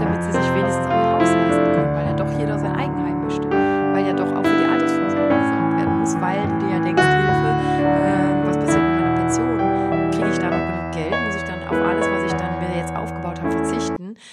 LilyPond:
<<
  \new Staff \with { instrumentName = "Grand piano" } { \time 3/4 \key e \dorian \tempo 4 = 104 r8 c'4 f'8 e'8 d'8~ | d'2~ d'8 r8 | g'4 r8 e'4~ e'16 d'16 | cis'2~ cis'8 r8 |
fis'4. d'8 d'4 | e'2~ e'8 r8 | \key e \major e''4 cis''4 b'8 cis''8~ | cis''4 r2 | }
  \new Staff \with { instrumentName = "Grand piano" } { \clef bass \time 3/4 \key e \dorian f,8 c8 f8 a8 f8 a8 | d,8 a,8 d8 fis8 d8 a8 | g,8 d8 b8 d8 b8 g,8 | a,8 e8 a,8 e8 a,8 e8 |
d,8 a,8 d8 fis8 d8 a8 | e,8 b,8 e8 <g g''>8 <e e''>8 <b cis''>8 | \key e \major e,2 <gis b e'>4 | e,2 <a cis' e'>4 | }
>>